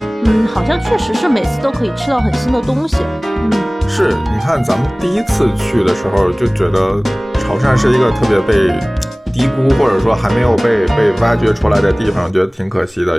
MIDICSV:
0, 0, Header, 1, 5, 480
1, 0, Start_track
1, 0, Tempo, 589971
1, 447, Time_signature, 4, 2, 24, 8
1, 10009, End_track
2, 0, Start_track
2, 0, Title_t, "Grand piano"
2, 0, Program_c, 0, 0
2, 0, Note_on_c, 0, 56, 90
2, 0, Note_on_c, 0, 61, 74
2, 0, Note_on_c, 0, 63, 79
2, 0, Note_on_c, 0, 68, 86
2, 206, Note_off_c, 0, 56, 0
2, 210, Note_off_c, 0, 63, 0
2, 210, Note_off_c, 0, 68, 0
2, 211, Note_off_c, 0, 61, 0
2, 215, Note_on_c, 0, 59, 79
2, 216, Note_on_c, 0, 62, 78
2, 218, Note_on_c, 0, 56, 81
2, 219, Note_on_c, 0, 70, 100
2, 467, Note_on_c, 0, 77, 94
2, 576, Note_off_c, 0, 77, 0
2, 593, Note_on_c, 0, 78, 78
2, 598, Note_off_c, 0, 59, 0
2, 599, Note_off_c, 0, 62, 0
2, 600, Note_off_c, 0, 56, 0
2, 600, Note_off_c, 0, 70, 0
2, 692, Note_on_c, 0, 80, 95
2, 694, Note_on_c, 0, 59, 65
2, 696, Note_on_c, 0, 62, 67
2, 698, Note_off_c, 0, 78, 0
2, 698, Note_on_c, 0, 56, 80
2, 699, Note_on_c, 0, 70, 80
2, 809, Note_off_c, 0, 80, 0
2, 829, Note_on_c, 0, 81, 93
2, 870, Note_off_c, 0, 59, 0
2, 871, Note_off_c, 0, 62, 0
2, 872, Note_off_c, 0, 56, 0
2, 873, Note_off_c, 0, 70, 0
2, 936, Note_off_c, 0, 81, 0
2, 936, Note_on_c, 0, 80, 90
2, 938, Note_on_c, 0, 70, 86
2, 940, Note_on_c, 0, 56, 79
2, 943, Note_on_c, 0, 62, 71
2, 944, Note_on_c, 0, 59, 70
2, 1052, Note_off_c, 0, 80, 0
2, 1066, Note_on_c, 0, 78, 76
2, 1175, Note_off_c, 0, 78, 0
2, 1179, Note_on_c, 0, 77, 87
2, 1290, Note_on_c, 0, 75, 72
2, 1294, Note_off_c, 0, 77, 0
2, 1405, Note_on_c, 0, 74, 68
2, 1407, Note_off_c, 0, 75, 0
2, 1525, Note_on_c, 0, 75, 75
2, 1527, Note_off_c, 0, 74, 0
2, 1629, Note_on_c, 0, 77, 91
2, 1645, Note_off_c, 0, 70, 0
2, 1645, Note_off_c, 0, 75, 0
2, 1646, Note_off_c, 0, 56, 0
2, 1648, Note_off_c, 0, 59, 0
2, 1648, Note_off_c, 0, 62, 0
2, 1759, Note_off_c, 0, 77, 0
2, 1770, Note_on_c, 0, 78, 80
2, 1884, Note_on_c, 0, 77, 77
2, 1889, Note_off_c, 0, 78, 0
2, 1902, Note_on_c, 0, 59, 66
2, 1902, Note_on_c, 0, 71, 75
2, 1903, Note_on_c, 0, 56, 76
2, 1903, Note_on_c, 0, 62, 65
2, 2008, Note_off_c, 0, 77, 0
2, 2017, Note_on_c, 0, 82, 81
2, 2088, Note_off_c, 0, 82, 0
2, 2255, Note_off_c, 0, 56, 0
2, 2255, Note_off_c, 0, 59, 0
2, 2255, Note_off_c, 0, 62, 0
2, 2255, Note_off_c, 0, 71, 0
2, 2386, Note_on_c, 0, 65, 79
2, 2388, Note_on_c, 0, 55, 85
2, 2389, Note_on_c, 0, 73, 97
2, 2390, Note_on_c, 0, 63, 73
2, 2560, Note_off_c, 0, 55, 0
2, 2560, Note_off_c, 0, 65, 0
2, 2561, Note_off_c, 0, 73, 0
2, 2562, Note_off_c, 0, 63, 0
2, 2622, Note_on_c, 0, 55, 87
2, 2626, Note_on_c, 0, 63, 84
2, 2627, Note_on_c, 0, 65, 74
2, 2627, Note_on_c, 0, 67, 101
2, 2798, Note_off_c, 0, 55, 0
2, 2800, Note_off_c, 0, 63, 0
2, 2800, Note_off_c, 0, 65, 0
2, 2800, Note_off_c, 0, 67, 0
2, 2858, Note_on_c, 0, 55, 96
2, 2859, Note_on_c, 0, 63, 85
2, 2859, Note_on_c, 0, 65, 81
2, 2862, Note_on_c, 0, 70, 105
2, 3232, Note_on_c, 0, 81, 84
2, 3342, Note_off_c, 0, 81, 0
2, 3347, Note_on_c, 0, 82, 82
2, 3461, Note_off_c, 0, 82, 0
2, 3469, Note_on_c, 0, 80, 78
2, 3567, Note_off_c, 0, 55, 0
2, 3567, Note_off_c, 0, 63, 0
2, 3567, Note_off_c, 0, 65, 0
2, 3567, Note_on_c, 0, 79, 83
2, 3569, Note_off_c, 0, 70, 0
2, 3580, Note_off_c, 0, 80, 0
2, 3691, Note_off_c, 0, 79, 0
2, 3715, Note_on_c, 0, 77, 71
2, 3823, Note_off_c, 0, 77, 0
2, 3823, Note_on_c, 0, 55, 70
2, 3825, Note_on_c, 0, 63, 61
2, 3827, Note_on_c, 0, 65, 66
2, 3827, Note_on_c, 0, 70, 71
2, 3838, Note_on_c, 0, 79, 89
2, 3947, Note_off_c, 0, 79, 0
2, 3951, Note_off_c, 0, 70, 0
2, 3963, Note_on_c, 0, 70, 58
2, 4068, Note_off_c, 0, 70, 0
2, 4072, Note_on_c, 0, 73, 73
2, 4176, Note_off_c, 0, 55, 0
2, 4178, Note_off_c, 0, 63, 0
2, 4179, Note_off_c, 0, 65, 0
2, 4184, Note_off_c, 0, 73, 0
2, 4203, Note_on_c, 0, 77, 75
2, 4306, Note_on_c, 0, 67, 67
2, 4306, Note_on_c, 0, 70, 81
2, 4308, Note_off_c, 0, 77, 0
2, 4308, Note_on_c, 0, 56, 75
2, 4308, Note_on_c, 0, 60, 65
2, 4316, Note_on_c, 0, 79, 84
2, 4480, Note_off_c, 0, 70, 0
2, 4481, Note_off_c, 0, 67, 0
2, 4482, Note_off_c, 0, 56, 0
2, 4482, Note_off_c, 0, 60, 0
2, 4548, Note_on_c, 0, 67, 69
2, 4550, Note_on_c, 0, 70, 81
2, 4551, Note_on_c, 0, 60, 69
2, 4554, Note_on_c, 0, 56, 76
2, 4722, Note_off_c, 0, 67, 0
2, 4723, Note_off_c, 0, 60, 0
2, 4723, Note_off_c, 0, 70, 0
2, 4724, Note_off_c, 0, 56, 0
2, 4789, Note_on_c, 0, 60, 79
2, 4791, Note_on_c, 0, 56, 75
2, 4794, Note_on_c, 0, 67, 70
2, 4795, Note_on_c, 0, 70, 82
2, 4995, Note_off_c, 0, 79, 0
2, 5491, Note_off_c, 0, 60, 0
2, 5492, Note_off_c, 0, 56, 0
2, 5494, Note_off_c, 0, 67, 0
2, 5494, Note_off_c, 0, 70, 0
2, 5738, Note_on_c, 0, 56, 86
2, 5740, Note_on_c, 0, 60, 74
2, 5740, Note_on_c, 0, 70, 90
2, 5742, Note_on_c, 0, 67, 80
2, 5963, Note_off_c, 0, 56, 0
2, 5974, Note_on_c, 0, 63, 80
2, 5975, Note_on_c, 0, 56, 88
2, 5977, Note_on_c, 0, 72, 100
2, 5979, Note_off_c, 0, 60, 0
2, 5979, Note_off_c, 0, 70, 0
2, 5979, Note_on_c, 0, 61, 76
2, 5980, Note_off_c, 0, 67, 0
2, 6237, Note_on_c, 0, 84, 98
2, 6305, Note_off_c, 0, 84, 0
2, 6316, Note_on_c, 0, 85, 98
2, 6360, Note_off_c, 0, 63, 0
2, 6361, Note_off_c, 0, 56, 0
2, 6362, Note_off_c, 0, 72, 0
2, 6363, Note_off_c, 0, 61, 0
2, 6384, Note_off_c, 0, 85, 0
2, 6387, Note_on_c, 0, 84, 88
2, 6455, Note_on_c, 0, 82, 95
2, 6456, Note_on_c, 0, 61, 66
2, 6459, Note_on_c, 0, 63, 70
2, 6460, Note_off_c, 0, 84, 0
2, 6460, Note_on_c, 0, 72, 87
2, 6461, Note_on_c, 0, 56, 76
2, 6574, Note_off_c, 0, 82, 0
2, 6601, Note_on_c, 0, 80, 87
2, 6634, Note_off_c, 0, 61, 0
2, 6635, Note_off_c, 0, 63, 0
2, 6636, Note_off_c, 0, 56, 0
2, 6636, Note_off_c, 0, 72, 0
2, 6701, Note_on_c, 0, 61, 69
2, 6705, Note_off_c, 0, 80, 0
2, 6705, Note_on_c, 0, 63, 72
2, 6706, Note_on_c, 0, 56, 76
2, 6708, Note_on_c, 0, 72, 91
2, 6712, Note_on_c, 0, 79, 86
2, 6822, Note_off_c, 0, 79, 0
2, 6834, Note_on_c, 0, 70, 65
2, 6941, Note_off_c, 0, 70, 0
2, 6945, Note_on_c, 0, 73, 88
2, 7058, Note_off_c, 0, 73, 0
2, 7070, Note_on_c, 0, 77, 95
2, 7178, Note_off_c, 0, 77, 0
2, 7193, Note_on_c, 0, 75, 69
2, 7404, Note_off_c, 0, 61, 0
2, 7406, Note_off_c, 0, 56, 0
2, 7406, Note_off_c, 0, 63, 0
2, 7407, Note_off_c, 0, 72, 0
2, 7645, Note_off_c, 0, 75, 0
2, 7656, Note_on_c, 0, 61, 69
2, 7657, Note_on_c, 0, 56, 74
2, 7657, Note_on_c, 0, 75, 85
2, 7658, Note_on_c, 0, 63, 67
2, 7884, Note_off_c, 0, 56, 0
2, 7894, Note_off_c, 0, 61, 0
2, 7894, Note_off_c, 0, 63, 0
2, 7894, Note_off_c, 0, 75, 0
2, 7894, Note_on_c, 0, 62, 80
2, 7897, Note_on_c, 0, 56, 88
2, 7899, Note_on_c, 0, 59, 84
2, 7899, Note_on_c, 0, 70, 97
2, 8276, Note_off_c, 0, 62, 0
2, 8278, Note_off_c, 0, 56, 0
2, 8279, Note_off_c, 0, 59, 0
2, 8279, Note_off_c, 0, 70, 0
2, 8374, Note_on_c, 0, 59, 86
2, 8375, Note_on_c, 0, 62, 87
2, 8376, Note_on_c, 0, 56, 86
2, 8378, Note_on_c, 0, 70, 108
2, 8549, Note_off_c, 0, 59, 0
2, 8549, Note_off_c, 0, 62, 0
2, 8550, Note_off_c, 0, 56, 0
2, 8550, Note_off_c, 0, 70, 0
2, 8607, Note_on_c, 0, 70, 90
2, 8610, Note_on_c, 0, 62, 78
2, 8611, Note_on_c, 0, 59, 76
2, 8614, Note_on_c, 0, 56, 92
2, 8623, Note_on_c, 0, 74, 62
2, 8625, Note_on_c, 0, 65, 68
2, 8625, Note_on_c, 0, 71, 64
2, 8626, Note_on_c, 0, 77, 86
2, 8847, Note_off_c, 0, 74, 0
2, 8849, Note_off_c, 0, 65, 0
2, 8849, Note_off_c, 0, 71, 0
2, 8849, Note_off_c, 0, 77, 0
2, 8857, Note_off_c, 0, 70, 0
2, 8862, Note_on_c, 0, 77, 89
2, 8863, Note_on_c, 0, 74, 87
2, 8863, Note_on_c, 0, 82, 109
2, 8870, Note_on_c, 0, 70, 87
2, 9087, Note_off_c, 0, 74, 0
2, 9087, Note_off_c, 0, 77, 0
2, 9087, Note_off_c, 0, 82, 0
2, 9091, Note_off_c, 0, 70, 0
2, 9116, Note_on_c, 0, 74, 56
2, 9118, Note_on_c, 0, 68, 58
2, 9119, Note_on_c, 0, 77, 58
2, 9122, Note_on_c, 0, 80, 66
2, 9313, Note_off_c, 0, 62, 0
2, 9314, Note_off_c, 0, 59, 0
2, 9315, Note_off_c, 0, 56, 0
2, 9566, Note_on_c, 0, 56, 74
2, 9571, Note_on_c, 0, 59, 68
2, 9573, Note_on_c, 0, 62, 73
2, 9574, Note_on_c, 0, 70, 75
2, 9785, Note_off_c, 0, 74, 0
2, 9786, Note_off_c, 0, 68, 0
2, 9787, Note_off_c, 0, 77, 0
2, 9788, Note_off_c, 0, 80, 0
2, 9918, Note_off_c, 0, 56, 0
2, 9921, Note_off_c, 0, 59, 0
2, 9922, Note_off_c, 0, 62, 0
2, 9922, Note_off_c, 0, 70, 0
2, 10009, End_track
3, 0, Start_track
3, 0, Title_t, "Upright bass"
3, 0, Program_c, 1, 32
3, 206, Note_on_c, 1, 34, 74
3, 300, Note_off_c, 1, 34, 0
3, 450, Note_on_c, 1, 34, 89
3, 729, Note_off_c, 1, 34, 0
3, 812, Note_on_c, 1, 41, 82
3, 904, Note_off_c, 1, 41, 0
3, 1169, Note_on_c, 1, 38, 85
3, 1264, Note_off_c, 1, 38, 0
3, 1413, Note_on_c, 1, 34, 91
3, 1692, Note_off_c, 1, 34, 0
3, 1778, Note_on_c, 1, 38, 89
3, 1962, Note_off_c, 1, 38, 0
3, 2138, Note_on_c, 1, 38, 81
3, 2231, Note_off_c, 1, 38, 0
3, 2379, Note_on_c, 1, 39, 102
3, 2563, Note_off_c, 1, 39, 0
3, 2736, Note_on_c, 1, 39, 81
3, 2922, Note_off_c, 1, 39, 0
3, 3102, Note_on_c, 1, 43, 80
3, 3286, Note_off_c, 1, 43, 0
3, 3338, Note_on_c, 1, 39, 90
3, 3523, Note_off_c, 1, 39, 0
3, 3701, Note_on_c, 1, 39, 80
3, 3886, Note_off_c, 1, 39, 0
3, 4060, Note_on_c, 1, 51, 72
3, 4153, Note_off_c, 1, 51, 0
3, 4302, Note_on_c, 1, 32, 94
3, 4579, Note_off_c, 1, 32, 0
3, 4661, Note_on_c, 1, 39, 77
3, 4752, Note_off_c, 1, 39, 0
3, 5020, Note_on_c, 1, 36, 80
3, 5113, Note_off_c, 1, 36, 0
3, 5250, Note_on_c, 1, 32, 86
3, 5531, Note_off_c, 1, 32, 0
3, 5610, Note_on_c, 1, 32, 91
3, 5798, Note_off_c, 1, 32, 0
3, 5975, Note_on_c, 1, 34, 78
3, 6069, Note_off_c, 1, 34, 0
3, 6214, Note_on_c, 1, 32, 102
3, 6400, Note_off_c, 1, 32, 0
3, 6577, Note_on_c, 1, 34, 92
3, 6762, Note_off_c, 1, 34, 0
3, 6933, Note_on_c, 1, 39, 78
3, 7118, Note_off_c, 1, 39, 0
3, 7174, Note_on_c, 1, 34, 99
3, 7358, Note_off_c, 1, 34, 0
3, 7539, Note_on_c, 1, 34, 85
3, 7721, Note_off_c, 1, 34, 0
3, 7891, Note_on_c, 1, 34, 76
3, 7984, Note_off_c, 1, 34, 0
3, 8127, Note_on_c, 1, 34, 96
3, 8405, Note_off_c, 1, 34, 0
3, 8488, Note_on_c, 1, 41, 83
3, 8580, Note_off_c, 1, 41, 0
3, 8847, Note_on_c, 1, 38, 89
3, 8940, Note_off_c, 1, 38, 0
3, 9089, Note_on_c, 1, 34, 98
3, 9364, Note_off_c, 1, 34, 0
3, 9446, Note_on_c, 1, 38, 100
3, 9629, Note_off_c, 1, 38, 0
3, 9800, Note_on_c, 1, 34, 86
3, 9894, Note_off_c, 1, 34, 0
3, 10009, End_track
4, 0, Start_track
4, 0, Title_t, "Muted upright bass strokes"
4, 335, Note_on_c, 9, 29, 35
4, 417, Note_off_c, 9, 29, 0
4, 1059, Note_on_c, 9, 29, 38
4, 1141, Note_off_c, 9, 29, 0
4, 4183, Note_on_c, 9, 29, 35
4, 4265, Note_off_c, 9, 29, 0
4, 4899, Note_on_c, 9, 29, 37
4, 4980, Note_off_c, 9, 29, 0
4, 8018, Note_on_c, 9, 29, 36
4, 8099, Note_off_c, 9, 29, 0
4, 8739, Note_on_c, 9, 29, 38
4, 8820, Note_off_c, 9, 29, 0
4, 10009, End_track
5, 0, Start_track
5, 0, Title_t, "Drums"
5, 203, Note_on_c, 9, 46, 66
5, 207, Note_on_c, 9, 36, 94
5, 284, Note_off_c, 9, 46, 0
5, 288, Note_off_c, 9, 36, 0
5, 447, Note_on_c, 9, 42, 70
5, 528, Note_off_c, 9, 42, 0
5, 688, Note_on_c, 9, 42, 54
5, 770, Note_off_c, 9, 42, 0
5, 929, Note_on_c, 9, 38, 104
5, 929, Note_on_c, 9, 42, 78
5, 1010, Note_off_c, 9, 38, 0
5, 1010, Note_off_c, 9, 42, 0
5, 1169, Note_on_c, 9, 42, 54
5, 1173, Note_on_c, 9, 36, 70
5, 1251, Note_off_c, 9, 42, 0
5, 1254, Note_off_c, 9, 36, 0
5, 1297, Note_on_c, 9, 38, 28
5, 1378, Note_off_c, 9, 38, 0
5, 1414, Note_on_c, 9, 42, 73
5, 1496, Note_off_c, 9, 42, 0
5, 1662, Note_on_c, 9, 42, 52
5, 1744, Note_off_c, 9, 42, 0
5, 1899, Note_on_c, 9, 38, 95
5, 1899, Note_on_c, 9, 42, 72
5, 1981, Note_off_c, 9, 38, 0
5, 1981, Note_off_c, 9, 42, 0
5, 2021, Note_on_c, 9, 36, 68
5, 2103, Note_off_c, 9, 36, 0
5, 2139, Note_on_c, 9, 46, 67
5, 2221, Note_off_c, 9, 46, 0
5, 2380, Note_on_c, 9, 36, 90
5, 2381, Note_on_c, 9, 42, 71
5, 2461, Note_off_c, 9, 36, 0
5, 2462, Note_off_c, 9, 42, 0
5, 2626, Note_on_c, 9, 42, 56
5, 2708, Note_off_c, 9, 42, 0
5, 2865, Note_on_c, 9, 38, 112
5, 2865, Note_on_c, 9, 42, 81
5, 2947, Note_off_c, 9, 38, 0
5, 2947, Note_off_c, 9, 42, 0
5, 3103, Note_on_c, 9, 36, 71
5, 3103, Note_on_c, 9, 42, 60
5, 3184, Note_off_c, 9, 36, 0
5, 3184, Note_off_c, 9, 42, 0
5, 3223, Note_on_c, 9, 38, 31
5, 3304, Note_off_c, 9, 38, 0
5, 3341, Note_on_c, 9, 42, 77
5, 3422, Note_off_c, 9, 42, 0
5, 3464, Note_on_c, 9, 36, 76
5, 3546, Note_off_c, 9, 36, 0
5, 3582, Note_on_c, 9, 42, 59
5, 3664, Note_off_c, 9, 42, 0
5, 3820, Note_on_c, 9, 38, 108
5, 3820, Note_on_c, 9, 42, 79
5, 3901, Note_off_c, 9, 38, 0
5, 3901, Note_off_c, 9, 42, 0
5, 3943, Note_on_c, 9, 36, 71
5, 4024, Note_off_c, 9, 36, 0
5, 4066, Note_on_c, 9, 46, 64
5, 4147, Note_off_c, 9, 46, 0
5, 4302, Note_on_c, 9, 36, 89
5, 4306, Note_on_c, 9, 42, 75
5, 4384, Note_off_c, 9, 36, 0
5, 4388, Note_off_c, 9, 42, 0
5, 4550, Note_on_c, 9, 42, 59
5, 4632, Note_off_c, 9, 42, 0
5, 4780, Note_on_c, 9, 38, 109
5, 4780, Note_on_c, 9, 42, 77
5, 4862, Note_off_c, 9, 38, 0
5, 4862, Note_off_c, 9, 42, 0
5, 5020, Note_on_c, 9, 36, 72
5, 5022, Note_on_c, 9, 42, 59
5, 5101, Note_off_c, 9, 36, 0
5, 5103, Note_off_c, 9, 42, 0
5, 5139, Note_on_c, 9, 38, 28
5, 5220, Note_off_c, 9, 38, 0
5, 5257, Note_on_c, 9, 42, 75
5, 5338, Note_off_c, 9, 42, 0
5, 5497, Note_on_c, 9, 42, 61
5, 5578, Note_off_c, 9, 42, 0
5, 5737, Note_on_c, 9, 38, 105
5, 5737, Note_on_c, 9, 42, 76
5, 5819, Note_off_c, 9, 38, 0
5, 5819, Note_off_c, 9, 42, 0
5, 5977, Note_on_c, 9, 36, 93
5, 5977, Note_on_c, 9, 46, 73
5, 6058, Note_off_c, 9, 36, 0
5, 6058, Note_off_c, 9, 46, 0
5, 6221, Note_on_c, 9, 42, 73
5, 6302, Note_off_c, 9, 42, 0
5, 6454, Note_on_c, 9, 42, 54
5, 6535, Note_off_c, 9, 42, 0
5, 6698, Note_on_c, 9, 38, 110
5, 6698, Note_on_c, 9, 42, 77
5, 6780, Note_off_c, 9, 38, 0
5, 6780, Note_off_c, 9, 42, 0
5, 6813, Note_on_c, 9, 38, 31
5, 6894, Note_off_c, 9, 38, 0
5, 6931, Note_on_c, 9, 42, 64
5, 6933, Note_on_c, 9, 36, 76
5, 7013, Note_off_c, 9, 42, 0
5, 7015, Note_off_c, 9, 36, 0
5, 7168, Note_on_c, 9, 42, 81
5, 7250, Note_off_c, 9, 42, 0
5, 7295, Note_on_c, 9, 36, 79
5, 7377, Note_off_c, 9, 36, 0
5, 7416, Note_on_c, 9, 42, 68
5, 7497, Note_off_c, 9, 42, 0
5, 7531, Note_on_c, 9, 38, 31
5, 7612, Note_off_c, 9, 38, 0
5, 7641, Note_on_c, 9, 38, 110
5, 7641, Note_on_c, 9, 42, 77
5, 7723, Note_off_c, 9, 38, 0
5, 7723, Note_off_c, 9, 42, 0
5, 7891, Note_on_c, 9, 36, 91
5, 7892, Note_on_c, 9, 46, 74
5, 7973, Note_off_c, 9, 36, 0
5, 7973, Note_off_c, 9, 46, 0
5, 8010, Note_on_c, 9, 38, 33
5, 8091, Note_off_c, 9, 38, 0
5, 8132, Note_on_c, 9, 42, 78
5, 8213, Note_off_c, 9, 42, 0
5, 8370, Note_on_c, 9, 42, 62
5, 8452, Note_off_c, 9, 42, 0
5, 8607, Note_on_c, 9, 38, 115
5, 8607, Note_on_c, 9, 42, 85
5, 8689, Note_off_c, 9, 38, 0
5, 8689, Note_off_c, 9, 42, 0
5, 8846, Note_on_c, 9, 42, 62
5, 8849, Note_on_c, 9, 36, 77
5, 8927, Note_off_c, 9, 42, 0
5, 8930, Note_off_c, 9, 36, 0
5, 9088, Note_on_c, 9, 42, 79
5, 9169, Note_off_c, 9, 42, 0
5, 9329, Note_on_c, 9, 42, 63
5, 9410, Note_off_c, 9, 42, 0
5, 9559, Note_on_c, 9, 38, 107
5, 9559, Note_on_c, 9, 42, 76
5, 9641, Note_off_c, 9, 38, 0
5, 9641, Note_off_c, 9, 42, 0
5, 9686, Note_on_c, 9, 36, 82
5, 9767, Note_off_c, 9, 36, 0
5, 9804, Note_on_c, 9, 46, 74
5, 9885, Note_off_c, 9, 46, 0
5, 10009, End_track
0, 0, End_of_file